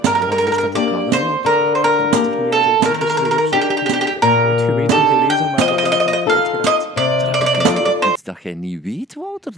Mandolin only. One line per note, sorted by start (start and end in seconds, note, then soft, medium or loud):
0.06 0.13 A#4 medium
0.15 0.21 A#4 medium
0.22 0.29 A#4 medium
0.32 0.37 A#4 medium
0.38 0.45 A#4 medium
0.47 0.51 A#4 medium
0.52 0.57 A#4 medium
0.58 0.65 A#4 medium
0.75 1.10 D5 medium
1.13 1.43 C5 medium
1.46 1.73 A#4 medium
1.75 1.82 C5 medium
1.84 2.52 A#4 medium
2.52 2.81 A4 medium
2.85 2.92 A#4 medium
2.94 3.00 A#4 medium
3.01 3.08 A#4 medium
3.10 3.16 A#4 medium
3.17 3.23 A#4 medium
3.25 3.30 A#4 medium
3.31 3.37 A#4 medium
3.38 3.44 A#4 medium
3.53 3.60 G4 medium
3.61 3.68 G4 medium
3.70 3.76 G4 medium
3.77 3.84 G4 medium
3.86 3.92 G4 medium
3.93 3.99 G4 medium
4.01 4.06 G4 medium
4.07 4.13 G4 medium
4.22 4.86 A#4 medium
4.92 5.25 A4 medium
5.30 5.58 G5 loud
5.61 5.67 D#5 loud
5.68 5.75 D#5 medium
5.78 5.84 D#5 medium
5.85 5.91 D#5 medium
5.92 5.99 D#5 loud
6.00 6.06 D#5 medium
6.08 6.12 D#5 medium
6.13 6.19 D#5 medium
6.30 6.63 F5 medium
6.67 6.75 D#5 loud
6.97 7.31 D5 medium
7.34 7.40 D5 loud
7.41 7.45 D5 medium
7.46 7.53 D5 medium
7.55 7.59 D5 medium
7.60 7.67 D5 medium
7.68 7.75 D5 medium
7.76 7.83 D5 medium
7.85 7.92 D5 medium
8.02 8.16 C5 medium